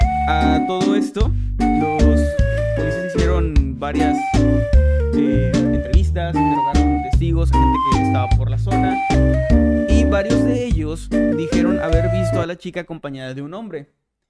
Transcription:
0.00 0.53 D2 medium
0.00 kick medium
0.00 closed hi-hat soft
0.04 0.82 F#5 medium
0.41 0.61 A3 medium
0.41 0.61 C4 medium
0.41 0.61 D4 medium
0.41 0.61 F#4 medium
0.41 closed hi-hat soft
0.81 1.02 A3 medium
0.81 1.02 C4 medium
0.81 1.02 D4 medium
0.81 1.02 F#4 medium
0.81 snare soft
0.81 closed hi-hat soft
1.21 1.72 G1 medium
1.21 kick medium
1.21 closed hi-hat soft
1.59 1.80 A#3 medium
1.59 1.80 D4 medium
1.59 1.80 G4 soft
1.59 1.80 A4 medium
1.59 1.82 F#5 medium
1.59 closed hi-hat soft
1.81 2.01 G5 medium
1.99 2.26 D2 medium
1.99 2.20 A#3 medium
1.99 2.20 D4 medium
1.99 2.20 G4 medium
1.99 2.20 A4 medium
1.99 2.39 D5 medium
1.99 snare soft
1.99 closed hi-hat soft
2.37 2.90 A1 medium
2.37 2.59 C#5 medium
2.37 kick medium
2.37 closed hi-hat soft
2.58 2.78 D5 medium
2.77 2.98 C#4 medium
2.77 2.98 E4 medium
2.77 2.98 G4 medium
2.77 2.98 A4 medium
2.77 3.16 C#5 medium
2.77 closed hi-hat soft
3.15 3.43 C#2 medium
3.15 3.36 C#4 medium
3.15 3.36 E4 medium
3.15 3.36 G4 medium
3.15 3.45 A4 medium
3.15 3.36 A4 medium
3.15 snare soft
3.15 closed hi-hat soft
3.56 4.07 D2 medium
3.56 kick medium
3.56 closed hi-hat soft
3.93 4.14 C4 medium
3.93 4.14 D4 medium
3.93 4.14 F#4 medium
3.93 4.15 A4 medium
3.93 closed hi-hat soft
3.99 4.19 F#5 medium
4.18 4.38 G5 loud
4.33 4.59 A1 medium
4.33 4.54 C4 medium
4.33 4.54 D4 medium
4.33 4.55 F#4 medium
4.33 4.55 A4 medium
4.33 4.76 D5 medium
4.33 snare medium
4.33 closed hi-hat soft
4.73 5.12 D2 medium
4.73 5.01 C5 medium
4.73 kick medium
4.73 closed hi-hat soft
5.00 5.27 A#4 medium
5.13 5.34 A#3 medium
5.13 5.34 D4 medium
5.13 5.34 G4 medium
5.13 5.34 A4 medium
5.13 closed hi-hat soft
5.26 5.54 C5 medium
5.33 5.51 A#1 medium
5.53 5.72 C2 medium
5.53 5.74 A#3 medium
5.53 5.74 D4 medium
5.53 5.74 G4 medium
5.53 5.74 A4 medium
5.53 5.61 D5 medium
5.53 snare medium
5.53 closed hi-hat soft
5.59 5.67 C5 medium
5.65 5.93 D5 medium
5.73 5.91 D2 medium
5.93 6.46 D#2 medium
5.93 kick medium
5.93 closed hi-hat soft
6.33 6.54 D4 medium
6.33 6.55 D#4 medium
6.33 6.54 G4 medium
6.33 6.55 A#4 medium
6.33 6.57 A5 medium
6.33 closed hi-hat soft
6.55 6.73 A#5 medium
6.73 6.99 D2 medium
6.73 6.94 D4 medium
6.73 6.95 D#4 soft
6.73 6.95 G4 medium
6.73 6.95 A#4 medium
6.73 7.11 F#5 medium
6.73 snare medium
6.73 closed hi-hat soft
7.13 7.65 C2 medium
7.13 kick medium
7.13 closed hi-hat soft
7.52 7.74 C4 medium
7.52 7.74 D#4 soft
7.52 7.74 G4 medium
7.52 7.74 A#4 medium
7.52 7.76 A#5 medium
7.52 closed hi-hat soft
7.75 7.96 C6 medium
7.92 8.18 G2 medium
7.92 8.13 C4 medium
7.92 8.13 D#4 medium
7.92 8.13 G4 medium
7.92 8.13 A#4 medium
7.92 8.33 G5 medium
7.92 snare medium
7.92 closed hi-hat soft
8.31 8.83 A1 medium
8.31 kick medium
8.31 closed hi-hat soft
8.71 8.91 C4 medium
8.71 8.91 D#4 medium
8.71 8.92 G4 medium
8.71 8.92 A4 medium
8.71 8.93 F#5 medium
8.71 closed hi-hat soft
8.91 9.16 G5 medium
9.10 9.37 C2 medium
9.10 9.31 C4 medium
9.10 9.31 D#4 medium
9.10 9.31 G4 medium
9.10 9.31 A4 medium
9.10 9.35 D5 medium
9.10 snare medium
9.10 closed hi-hat soft
9.34 9.54 D#5 medium
9.49 9.76 D2 medium
9.49 9.82 A#3 medium
9.49 9.82 D4 medium
9.49 9.83 G4 medium
9.49 9.82 A#4 medium
9.49 10.52 D5 medium
9.49 kick medium
9.49 closed hi-hat soft
9.89 10.16 D2 medium
9.89 10.10 C4 medium
9.89 10.10 D4 soft
9.89 10.11 F#4 medium
9.89 10.11 A4 medium
9.89 closed hi-hat soft
10.30 10.56 A1 medium
10.30 10.51 C4 medium
10.30 10.51 D4 medium
10.30 10.51 F#4 medium
10.30 10.51 A4 medium
10.30 snare soft
10.30 closed hi-hat soft
10.70 11.23 G1 medium
10.70 kick medium
10.70 closed hi-hat soft
11.11 11.32 A#3 medium
11.11 11.32 D4 soft
11.11 11.32 G4 medium
11.11 11.33 A#4 medium
11.11 11.34 D5 medium
11.11 closed hi-hat soft
11.32 11.51 A#4 medium
11.50 11.78 D2 medium
11.50 11.73 A#3 medium
11.50 11.73 D4 medium
11.50 11.73 G4 medium
11.50 11.73 A#4 medium
11.50 11.72 C5 medium
11.50 snare medium
11.50 closed hi-hat soft
11.70 11.90 D5 medium
11.89 12.43 A1 medium
11.89 12.43 E5 medium
11.89 kick medium
11.89 closed hi-hat soft
12.32 12.43 C#4 medium
12.32 12.43 E4 medium
12.32 12.43 G4 medium
12.32 12.43 A4 medium
12.32 closed hi-hat soft

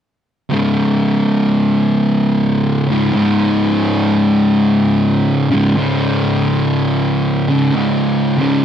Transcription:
0.50 2.91 C#2 medium
0.50 2.88 G#2 medium
0.50 2.87 C#3 medium
2.88 3.12 C#2 medium
2.88 3.12 G#2 medium
2.88 3.15 C#3 medium
3.12 5.50 C#2 medium
3.12 5.51 G#2 medium
3.12 5.50 C#3 medium
5.51 5.74 C#2 medium
5.51 5.75 G#2 medium
5.51 5.74 C#3 medium
5.76 7.52 C#2 medium
5.76 7.48 G#2 medium
5.76 7.49 C#3 loud
7.49 7.72 C#2 medium
7.49 7.73 G#2 medium
7.49 7.76 C#3 loud
7.72 8.37 C#2 medium
7.72 8.38 G#2 medium
7.76 8.41 C#3 medium
8.37 8.64 C#2 medium
8.37 8.64 G#2 medium
8.37 8.64 C#3 loud

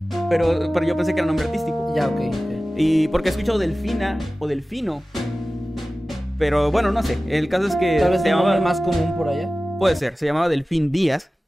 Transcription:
0.00 0.39 G2 medium
0.11 0.41 F4 medium
0.11 snare soft
0.42 1.34 F2 medium
0.42 1.42 D#4 loud
0.42 brush sweep soft
0.42 snare soft
1.37 2.29 D#2 medium
1.37 2.34 A#3 medium
1.37 snare medium
1.37 hi-hat pedal soft
1.99 3.20 G#3 medium
1.99 3.20 C4 medium
1.99 3.20 D4 medium
1.99 3.20 F4 medium
1.99 snare soft
2.32 2.90 D2 medium
2.32 4.21 G#3 medium
2.32 brush sweep soft
2.32 snare soft
2.95 muted upright bass stroke soft
3.25 4.18 C2 medium
3.25 snare medium
3.25 hi-hat pedal medium
3.87 4.17 A#3 medium
3.87 4.17 B3 medium
3.87 4.17 D#4 medium
3.87 4.18 F4 medium
3.87 snare soft
4.20 5.12 G1 medium
4.20 brush sweep soft
4.20 snare soft
5.14 6.06 A#1 medium
5.14 5.71 A#3 medium
5.14 5.71 B3 medium
5.14 5.71 D#4 soft
5.14 5.71 F4 medium
5.14 snare soft
5.14 hi-hat pedal medium
5.77 snare soft
6.09 7.00 C2 medium
6.09 brush sweep soft
6.09 snare soft
6.72 7.01 A#3 medium
6.72 7.01 C4 medium
6.72 7.01 D#4 medium
6.72 7.02 G4 medium
7.04 7.95 D2 medium
7.04 snare medium
7.04 hi-hat pedal medium
7.65 snare soft
7.69 9.96 F4 loud
7.97 8.89 D#2 medium
7.97 brush sweep soft
7.97 snare soft
8.92 9.85 G2 medium
8.92 snare medium
8.92 hi-hat pedal medium
9.86 10.00 F2 medium
9.86 brush sweep medium
9.86 snare soft
9.94 10.00 D#4 medium

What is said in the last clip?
pero, pero yo pensé que era nombre artístico. Ya, ok, ok. Y porque he escuchado Delfina o Delfino. Pero bueno, no sé. El caso es que Tal vez se un llamaba, nombre más común por allá. puede ser, se llamaba Delfín Díaz